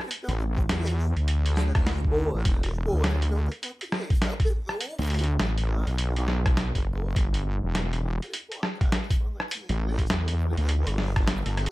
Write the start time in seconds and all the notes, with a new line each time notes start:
0.11 closed hi-hat
0.28 A1, closed hi-hat
0.58 kick
0.69 E2, snare, closed hi-hat
0.87 closed hi-hat
1.16 D2, closed hi-hat
1.28 closed hi-hat
1.46 closed hi-hat
1.57 snare
1.75 D2, kick, cross-stick, closed hi-hat
1.87 snare, closed hi-hat
2.05 kick
2.34 A1
2.45 E1, kick, closed hi-hat
2.63 closed hi-hat
2.93 D2
3.04 snare, closed hi-hat
3.22 closed hi-hat
3.52 closed hi-hat
3.63 closed hi-hat
3.81 closed hi-hat
3.92 cross-stick, snare
4.10 kick, closed hi-hat
4.22 snare, closed hi-hat
4.40 kick, closed hi-hat
4.69 cross-stick
4.81 closed hi-hat
4.99 D2, closed hi-hat
5.02 closed hi-hat
5.05 closed hi-hat
5.07 closed hi-hat
5.10 closed hi-hat
5.14 closed hi-hat
5.19 closed hi-hat
5.24 closed hi-hat
5.39 A1, snare, closed hi-hat
5.58 closed hi-hat
5.87 B1, closed hi-hat
5.98 closed hi-hat
6.16 closed hi-hat
6.28 snare
6.46 kick, cross-stick, closed hi-hat
6.57 snare, closed hi-hat
6.75 F#1, kick, closed hi-hat
7.16 G1, kick, closed hi-hat
7.34 closed hi-hat
7.64 E1
7.75 snare, closed hi-hat
7.93 closed hi-hat
8.22 closed hi-hat
8.34 closed hi-hat
8.52 closed hi-hat
8.63 cross-stick, snare
8.81 kick, closed hi-hat
8.92 snare, closed hi-hat
9.10 kick, closed hi-hat
9.40 cross-stick
9.51 closed hi-hat
9.69 A1, closed hi-hat
9.99 kick, closed hi-hat
10.10 E2, snare, closed hi-hat
10.28 closed hi-hat
10.57 D2, closed hi-hat
10.69 closed hi-hat
10.87 G1, closed hi-hat
10.98 snare
11.16 kick, cross-stick, closed hi-hat
11.28 snare, closed hi-hat
11.46 G1, closed hi-hat
11.57 cross-stick, closed hi-hat